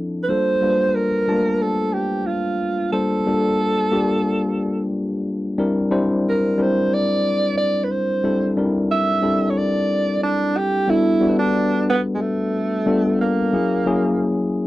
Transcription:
Already playing: F3 C4 D4 E4 A4
0.23 B4
0.29 G3 A#3 D4 F4 A4 C5
0.62 G3 A#3 D4 F4 B4
0.70 C5
0.95 A#4
1.28 G3 A3 D4 F4 A5
1.34 A#3
1.62 A4
1.94 G4
2.26 F4
2.92 G3 A#3 D4 F4 A4 C5
3.27 G3 A#3 D4 F4 A4
3.92 G3 A#3 D4 F4 G4
5.58 G3 C4 D4 E4 A#4
5.91 G3 C4 D4 E4 C5
6.29 A#4
6.58 G3 C4 D4 E4 A#4
6.62 C5
6.94 D5
7.58 D5
7.84 B4
7.91 C5
8.23 G3 C4 D4 E4 A4
8.57 G3 C4 D4 D#4 A#4
8.65 E4
8.91 E5
9.22 G3 C4 D4 E4 A4
9.50 C#5
9.58 D5
10.23 D4
10.57 G4
10.88 G3 B3 D4 E4 F#4 A4
11.21 G3 B3 D4 F#4 A4
11.29 B4
11.39 D4
11.90 B3
12.15 G#3
12.21 A3
12.86 G3 B3 D4 F4 A4
13.21 A#3
13.53 F#3 A#3 C#4 E4 G#4
13.86 F#3 A#3 C#4 E4 G#4

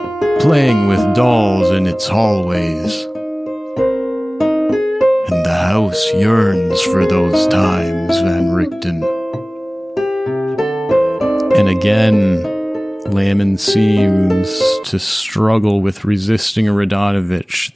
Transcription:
Already playing: F4
0.04 F2
0.21 G#4
0.36 D#4
0.68 F4
0.97 A3 D#4
1.30 D#4
1.60 C5
1.92 F2
2.23 C5
2.54 D#4
2.84 A3
3.15 D#4
3.46 C5
3.76 C3 C4 A#4 C5
4.40 D#4
4.69 C4 G#4
5.01 C5
5.31 D#5
5.61 C3
5.92 A#4
6.22 A#4
6.53 C4 A#4
6.70 C5
6.85 C4
7.01 G#4
7.17 C4
7.33 D#4
7.48 C3
7.63 G#4
7.78 E4
8.09 E4
8.40 C4
8.71 E4
9.02 C5
9.33 C3
9.97 G4
10.26 C3
10.58 D3 A4
10.89 E3 C5
11.20 F2 C4 D#4 A4 D5
11.50 C5
12.12 C4 A4
12.44 D#4
12.74 A4
13.05 F2
13.68 G4
13.97 C4 D#4
14.30 A4
14.60 C5

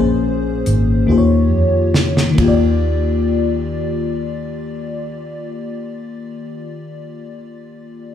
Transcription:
Already playing: A#1 A#2 A#3 C#4 G#4 C5
0.66 G#1, closed hi-hat
1.07 D#2 D#3 A#3 F4 G4
1.11 C5
1.18 C#5
1.51 F2
1.94 snare
2.17 snare
2.30 D#3
2.35 D#2 A#3, kick, ride
2.39 F4
2.44 G4
2.48 D5

